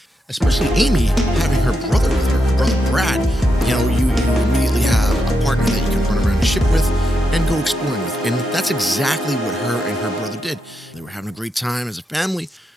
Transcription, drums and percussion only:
0.42 kick, closed hi-hat
0.61 snare, closed hi-hat
0.80 closed hi-hat
0.99 kick, closed hi-hat
1.17 snare, closed hi-hat
1.36 snare, closed hi-hat
1.55 closed hi-hat
1.74 closed hi-hat
1.92 kick, closed hi-hat
2.11 snare, closed hi-hat
2.30 closed hi-hat
2.49 closed hi-hat
2.67 snare, closed hi-hat
2.86 closed hi-hat
3.05 closed hi-hat
3.24 kick, closed hi-hat
3.42 kick, closed hi-hat
3.61 snare, closed hi-hat
3.80 closed hi-hat
3.99 kick, closed hi-hat
4.17 snare, closed hi-hat
4.36 snare, closed hi-hat
4.55 closed hi-hat
4.74 closed hi-hat
4.92 kick, closed hi-hat
5.11 snare, closed hi-hat
5.30 closed hi-hat
5.49 closed hi-hat
5.67 snare, closed hi-hat
5.86 closed hi-hat
6.05 closed hi-hat
6.24 kick, closed hi-hat
6.42 kick, snare
6.61 kick, crash

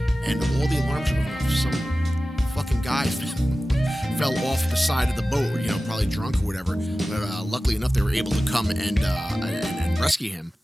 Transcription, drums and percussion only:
0.08 kick, closed hi-hat
0.42 snare, closed hi-hat, tambourine
0.75 closed hi-hat
1.07 kick, closed hi-hat
1.40 closed hi-hat
1.72 snare, closed hi-hat, tambourine
2.05 closed hi-hat
2.38 kick, closed hi-hat
2.71 kick, closed hi-hat
3.04 snare, closed hi-hat, tambourine
3.37 closed hi-hat
3.70 kick, closed hi-hat
4.03 closed hi-hat
4.36 snare, closed hi-hat, tambourine
4.69 closed hi-hat
5.02 kick, closed hi-hat
5.35 closed hi-hat
5.68 snare, closed hi-hat, tambourine
6.01 kick, closed hi-hat
6.33 kick, closed hi-hat
6.66 closed hi-hat
6.99 snare, closed hi-hat, tambourine
7.32 closed hi-hat
7.65 kick, closed hi-hat
7.98 kick, closed hi-hat
8.31 snare, closed hi-hat, tambourine
8.64 closed hi-hat
8.97 kick, closed hi-hat
9.30 closed hi-hat
9.62 snare, closed hi-hat, tambourine
9.96 closed hi-hat

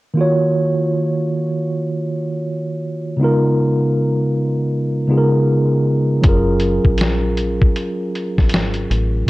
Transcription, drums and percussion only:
6.24 kick, closed hi-hat
6.60 closed hi-hat
6.85 kick
6.98 snare, closed hi-hat
7.37 closed hi-hat
7.62 kick
7.76 closed hi-hat
8.15 closed hi-hat
8.38 kick, snare
8.49 closed hi-hat
8.54 snare
8.74 closed hi-hat
8.91 closed hi-hat

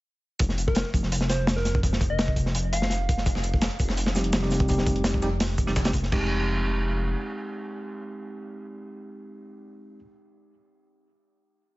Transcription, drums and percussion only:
0.39 kick, closed hi-hat
0.49 snare
0.58 closed hi-hat
0.68 kick
0.75 snare, closed hi-hat
0.94 kick, closed hi-hat
1.03 snare
1.12 closed hi-hat
1.21 snare
1.29 snare, closed hi-hat
1.47 snare, closed hi-hat
1.57 snare
1.65 snare, closed hi-hat
1.75 kick
1.83 kick, closed hi-hat
1.93 snare
2.01 kick, closed hi-hat
2.19 snare, closed hi-hat
2.28 kick
2.36 kick, closed hi-hat
2.46 snare
2.55 closed hi-hat
2.73 closed hi-hat
2.82 snare
2.90 snare, closed hi-hat
3.09 kick, closed hi-hat
3.18 snare
3.26 kick, closed hi-hat, shaker
3.35 snare
3.44 closed hi-hat, shaker
3.54 kick
3.62 snare, closed hi-hat, shaker
3.71 closed hi-hat
3.79 kick, closed hi-hat, shaker
3.89 snare
3.97 closed hi-hat, shaker
4.06 snare
4.15 snare, closed hi-hat, shaker
4.24 closed hi-hat
4.33 snare, closed hi-hat, shaker
4.42 snare
4.51 snare, closed hi-hat, shaker
4.60 kick, closed hi-hat
4.69 kick, closed hi-hat, shaker
4.78 snare
4.87 kick, closed hi-hat, shaker
4.96 closed hi-hat
5.04 snare, closed hi-hat, shaker
5.14 kick
5.22 snare, shaker
5.40 snare, closed hi-hat, open hi-hat
5.58 kick, closed hi-hat, shaker
5.67 snare
5.76 kick, snare, closed hi-hat, shaker
5.85 snare, closed hi-hat
5.93 kick, closed hi-hat, shaker
6.03 snare
6.12 kick, crash

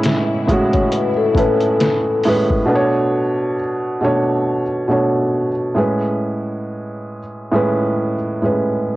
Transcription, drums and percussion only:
0.03 snare, closed hi-hat
0.48 kick, closed hi-hat
0.73 kick, closed hi-hat
0.92 closed hi-hat
1.35 kick, closed hi-hat
1.60 closed hi-hat
1.80 snare, closed hi-hat
2.24 open hi-hat
2.50 kick

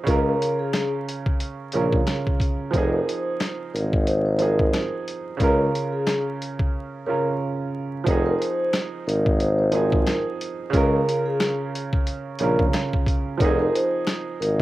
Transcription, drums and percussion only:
0.07 kick, closed hi-hat
0.42 closed hi-hat
0.73 finger snap, snare, closed hi-hat
1.09 closed hi-hat
1.26 kick
1.40 closed hi-hat
1.72 closed hi-hat
1.93 kick
2.07 finger snap, snare, closed hi-hat
2.27 kick
2.40 kick, closed hi-hat
2.73 kick, closed hi-hat
3.09 closed hi-hat
3.40 finger snap, snare, closed hi-hat
3.75 closed hi-hat
3.93 kick
4.07 closed hi-hat
4.39 closed hi-hat
4.59 kick
4.73 finger snap, snare, closed hi-hat
5.08 closed hi-hat
5.40 kick, closed hi-hat
5.75 closed hi-hat
6.07 finger snap, snare, closed hi-hat
6.42 closed hi-hat
6.59 kick
8.07 kick, closed hi-hat
8.42 closed hi-hat
8.73 finger snap, snare, closed hi-hat
9.09 closed hi-hat
9.26 kick
9.40 closed hi-hat
9.72 closed hi-hat
9.92 kick
10.07 finger snap, snare, closed hi-hat
10.41 closed hi-hat
10.73 kick, closed hi-hat
11.09 closed hi-hat
11.40 finger snap, snare, closed hi-hat
11.75 closed hi-hat
11.93 kick
12.07 closed hi-hat
12.39 closed hi-hat
12.59 kick
12.73 finger snap, snare, closed hi-hat
12.93 kick
13.06 kick, closed hi-hat
13.40 kick, closed hi-hat
13.75 closed hi-hat
14.07 finger snap, snare, closed hi-hat
14.42 closed hi-hat

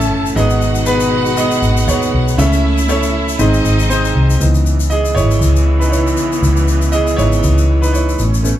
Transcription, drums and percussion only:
0.01 shaker
0.26 shaker
0.37 shaker
0.50 shaker
0.61 shaker
0.75 shaker
0.86 shaker
1.00 shaker
1.26 shaker
1.37 shaker
1.51 shaker
1.63 shaker
1.77 shaker
1.88 shaker
2.02 shaker
2.28 shaker
2.39 shaker
2.53 shaker
2.78 shaker
2.89 shaker
3.03 shaker
3.28 shaker
3.39 shaker
3.53 shaker
3.65 shaker
3.79 shaker
3.91 shaker
4.05 shaker
4.30 shaker
4.41 shaker
4.54 shaker
4.66 shaker
4.80 shaker
4.91 shaker
5.05 shaker
5.17 shaker
5.31 shaker
5.42 shaker
5.56 shaker
5.82 shaker
5.93 shaker
6.07 shaker
6.17 shaker
6.32 shaker
6.43 shaker
6.57 shaker
6.68 shaker
6.82 shaker
6.92 shaker
7.07 shaker
7.19 shaker
7.32 shaker
7.43 shaker
7.58 shaker
7.83 shaker
7.95 shaker
8.09 shaker
8.19 shaker
8.34 shaker
8.45 shaker

